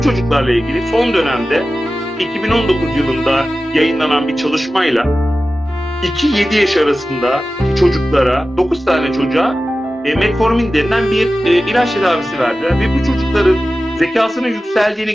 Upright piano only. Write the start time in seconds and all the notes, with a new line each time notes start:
Already playing: A#2 A#3 D4 G4
1.20 A#3 D4 G4
1.52 A#3 D4 G4
2.48 A2 C4 E4 A4
3.76 C4 E4 A4
4.09 C4 E4 A4
5.04 D3 D4 F4 A4
6.32 D4 F4 G4
6.64 D4 F4 G4
7.59 C3 C4 E4 G4
8.87 C4 E4 G4
9.19 C4 E4 G4
9.51 A5
9.67 G5
9.84 E5
10.15 A#2 A#3 D4 G4
11.43 A#3 D4 G4
11.75 A#3 D4 F4
12.71 C3 C4 E4 G4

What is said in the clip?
çocuklarla ilgili son dönemde 2019 yılında yayınlanan bir çalışmayla 2-7 yaş arasındaki çocuklara 9 tane çocuğa e, metformin denilen bir e, ilaç tedavisi verdiler ve bu çocukların zekasının yükseldiğini